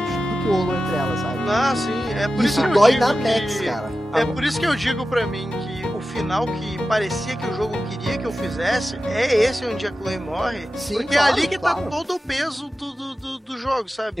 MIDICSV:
0, 0, Header, 1, 4, 480
1, 0, Start_track
1, 0, Key_signature, -6, "minor"
1, 0, Tempo, 650054
1, 45, Time_signature, 3, 2, 24, 8
1, 1007, Tempo, 712589
1, 2927, Tempo, 642398
1, 6287, Tempo, 677966
1, 8651, End_track
2, 0, Start_track
2, 0, Title_t, "Violin"
2, 0, Program_c, 0, 40
2, 0, Note_on_c, 0, 65, 76
2, 510, Note_on_c, 0, 66, 67
2, 521, Note_off_c, 0, 65, 0
2, 1002, Note_off_c, 0, 66, 0
2, 1007, Note_on_c, 0, 66, 67
2, 1480, Note_on_c, 0, 68, 64
2, 1490, Note_off_c, 0, 66, 0
2, 2784, Note_off_c, 0, 68, 0
2, 2926, Note_on_c, 0, 70, 60
2, 2985, Note_off_c, 0, 70, 0
2, 3172, Note_on_c, 0, 70, 51
2, 3232, Note_off_c, 0, 70, 0
2, 3422, Note_on_c, 0, 70, 54
2, 3481, Note_off_c, 0, 70, 0
2, 3665, Note_on_c, 0, 70, 52
2, 3725, Note_off_c, 0, 70, 0
2, 3898, Note_on_c, 0, 70, 58
2, 3958, Note_off_c, 0, 70, 0
2, 4137, Note_on_c, 0, 70, 58
2, 4197, Note_off_c, 0, 70, 0
2, 4376, Note_on_c, 0, 70, 62
2, 4436, Note_off_c, 0, 70, 0
2, 4611, Note_on_c, 0, 70, 60
2, 4671, Note_off_c, 0, 70, 0
2, 4845, Note_on_c, 0, 70, 58
2, 4905, Note_off_c, 0, 70, 0
2, 5084, Note_on_c, 0, 70, 59
2, 5144, Note_off_c, 0, 70, 0
2, 5322, Note_on_c, 0, 70, 66
2, 5382, Note_off_c, 0, 70, 0
2, 5557, Note_on_c, 0, 70, 71
2, 5617, Note_off_c, 0, 70, 0
2, 5801, Note_on_c, 0, 73, 66
2, 5861, Note_off_c, 0, 73, 0
2, 6038, Note_on_c, 0, 73, 59
2, 6098, Note_off_c, 0, 73, 0
2, 6283, Note_on_c, 0, 73, 54
2, 6340, Note_off_c, 0, 73, 0
2, 6516, Note_on_c, 0, 73, 54
2, 6573, Note_off_c, 0, 73, 0
2, 6748, Note_on_c, 0, 73, 53
2, 6804, Note_off_c, 0, 73, 0
2, 6990, Note_on_c, 0, 73, 48
2, 7047, Note_off_c, 0, 73, 0
2, 7235, Note_on_c, 0, 73, 46
2, 7291, Note_off_c, 0, 73, 0
2, 7475, Note_on_c, 0, 73, 37
2, 7531, Note_off_c, 0, 73, 0
2, 7721, Note_on_c, 0, 73, 38
2, 7777, Note_off_c, 0, 73, 0
2, 7962, Note_on_c, 0, 73, 38
2, 8018, Note_off_c, 0, 73, 0
2, 8202, Note_on_c, 0, 73, 39
2, 8259, Note_off_c, 0, 73, 0
2, 8449, Note_on_c, 0, 73, 36
2, 8506, Note_off_c, 0, 73, 0
2, 8651, End_track
3, 0, Start_track
3, 0, Title_t, "Cello"
3, 0, Program_c, 1, 42
3, 49, Note_on_c, 1, 54, 82
3, 1005, Note_on_c, 1, 58, 65
3, 1015, Note_off_c, 1, 54, 0
3, 1490, Note_on_c, 1, 56, 65
3, 1500, Note_off_c, 1, 58, 0
3, 2789, Note_off_c, 1, 56, 0
3, 2938, Note_on_c, 1, 54, 58
3, 2997, Note_off_c, 1, 54, 0
3, 3187, Note_on_c, 1, 54, 50
3, 3247, Note_off_c, 1, 54, 0
3, 3434, Note_on_c, 1, 54, 58
3, 3494, Note_off_c, 1, 54, 0
3, 3675, Note_on_c, 1, 54, 52
3, 3734, Note_off_c, 1, 54, 0
3, 3909, Note_on_c, 1, 54, 58
3, 3969, Note_off_c, 1, 54, 0
3, 4141, Note_on_c, 1, 54, 54
3, 4201, Note_off_c, 1, 54, 0
3, 4374, Note_on_c, 1, 54, 60
3, 4434, Note_off_c, 1, 54, 0
3, 4615, Note_on_c, 1, 54, 63
3, 4675, Note_off_c, 1, 54, 0
3, 4841, Note_on_c, 1, 54, 69
3, 4901, Note_off_c, 1, 54, 0
3, 5080, Note_on_c, 1, 54, 58
3, 5140, Note_off_c, 1, 54, 0
3, 5318, Note_on_c, 1, 54, 67
3, 5378, Note_off_c, 1, 54, 0
3, 5566, Note_on_c, 1, 54, 62
3, 5626, Note_off_c, 1, 54, 0
3, 5799, Note_on_c, 1, 54, 67
3, 5858, Note_off_c, 1, 54, 0
3, 6037, Note_on_c, 1, 54, 58
3, 6097, Note_off_c, 1, 54, 0
3, 6286, Note_on_c, 1, 54, 69
3, 6342, Note_off_c, 1, 54, 0
3, 6518, Note_on_c, 1, 54, 55
3, 6574, Note_off_c, 1, 54, 0
3, 6750, Note_on_c, 1, 54, 54
3, 6806, Note_off_c, 1, 54, 0
3, 6992, Note_on_c, 1, 54, 49
3, 7049, Note_off_c, 1, 54, 0
3, 7238, Note_on_c, 1, 54, 47
3, 7295, Note_off_c, 1, 54, 0
3, 7469, Note_on_c, 1, 54, 39
3, 7526, Note_off_c, 1, 54, 0
3, 7718, Note_on_c, 1, 54, 40
3, 7775, Note_off_c, 1, 54, 0
3, 7953, Note_on_c, 1, 54, 37
3, 8010, Note_off_c, 1, 54, 0
3, 8192, Note_on_c, 1, 54, 40
3, 8249, Note_off_c, 1, 54, 0
3, 8441, Note_on_c, 1, 54, 35
3, 8498, Note_off_c, 1, 54, 0
3, 8651, End_track
4, 0, Start_track
4, 0, Title_t, "Grand piano"
4, 0, Program_c, 2, 0
4, 0, Control_c, 2, 64, 127
4, 52, Note_on_c, 2, 37, 84
4, 59, Control_c, 2, 64, 0
4, 167, Control_c, 2, 64, 127
4, 286, Note_on_c, 2, 44, 61
4, 521, Note_on_c, 2, 61, 58
4, 662, Note_off_c, 2, 44, 0
4, 756, Note_on_c, 2, 44, 60
4, 909, Note_off_c, 2, 61, 0
4, 1008, Note_on_c, 2, 68, 56
4, 1147, Note_off_c, 2, 44, 0
4, 1240, Note_on_c, 2, 44, 49
4, 1388, Note_off_c, 2, 68, 0
4, 1461, Note_off_c, 2, 37, 0
4, 1484, Note_on_c, 2, 37, 65
4, 1499, Control_c, 2, 64, 0
4, 1613, Control_c, 2, 64, 127
4, 1630, Note_off_c, 2, 44, 0
4, 1725, Note_on_c, 2, 54, 48
4, 1969, Note_on_c, 2, 61, 51
4, 2111, Note_off_c, 2, 54, 0
4, 2207, Note_on_c, 2, 44, 48
4, 2352, Note_off_c, 2, 61, 0
4, 2457, Note_on_c, 2, 68, 51
4, 2593, Note_off_c, 2, 44, 0
4, 2696, Note_on_c, 2, 44, 44
4, 2839, Note_off_c, 2, 68, 0
4, 2900, Note_off_c, 2, 37, 0
4, 2929, Note_off_c, 2, 44, 0
4, 2933, Note_on_c, 2, 39, 66
4, 2941, Control_c, 2, 64, 0
4, 3073, Control_c, 2, 64, 127
4, 3182, Note_on_c, 2, 46, 49
4, 3430, Note_on_c, 2, 58, 50
4, 3573, Note_off_c, 2, 46, 0
4, 3675, Note_on_c, 2, 46, 49
4, 3813, Note_off_c, 2, 58, 0
4, 3910, Note_on_c, 2, 66, 57
4, 4050, Note_off_c, 2, 46, 0
4, 4145, Note_on_c, 2, 46, 46
4, 4285, Note_off_c, 2, 66, 0
4, 4350, Note_off_c, 2, 39, 0
4, 4381, Note_on_c, 2, 39, 74
4, 4390, Control_c, 2, 64, 0
4, 4489, Control_c, 2, 64, 127
4, 4522, Note_off_c, 2, 46, 0
4, 4616, Note_on_c, 2, 54, 58
4, 4857, Note_on_c, 2, 58, 55
4, 4995, Note_off_c, 2, 54, 0
4, 5093, Note_on_c, 2, 46, 64
4, 5233, Note_off_c, 2, 58, 0
4, 5331, Note_on_c, 2, 66, 68
4, 5471, Note_off_c, 2, 46, 0
4, 5567, Note_on_c, 2, 46, 59
4, 5711, Note_off_c, 2, 66, 0
4, 5776, Note_off_c, 2, 39, 0
4, 5802, Note_on_c, 2, 35, 79
4, 5805, Note_off_c, 2, 46, 0
4, 5818, Control_c, 2, 64, 0
4, 5922, Control_c, 2, 64, 127
4, 6041, Note_on_c, 2, 42, 58
4, 6289, Note_on_c, 2, 61, 53
4, 6426, Note_off_c, 2, 42, 0
4, 6526, Note_on_c, 2, 42, 56
4, 6663, Note_off_c, 2, 61, 0
4, 6764, Note_on_c, 2, 66, 49
4, 6903, Note_off_c, 2, 42, 0
4, 6998, Note_on_c, 2, 42, 40
4, 7144, Note_off_c, 2, 66, 0
4, 7208, Note_off_c, 2, 35, 0
4, 7241, Note_on_c, 2, 35, 53
4, 7249, Control_c, 2, 64, 0
4, 7351, Control_c, 2, 64, 127
4, 7382, Note_off_c, 2, 42, 0
4, 7481, Note_on_c, 2, 59, 39
4, 7721, Note_on_c, 2, 61, 37
4, 7866, Note_off_c, 2, 59, 0
4, 7961, Note_on_c, 2, 42, 38
4, 8106, Note_off_c, 2, 61, 0
4, 8205, Note_on_c, 2, 66, 35
4, 8348, Note_off_c, 2, 42, 0
4, 8449, Note_on_c, 2, 42, 31
4, 8593, Note_off_c, 2, 66, 0
4, 8651, Note_off_c, 2, 35, 0
4, 8651, Note_off_c, 2, 42, 0
4, 8651, End_track
0, 0, End_of_file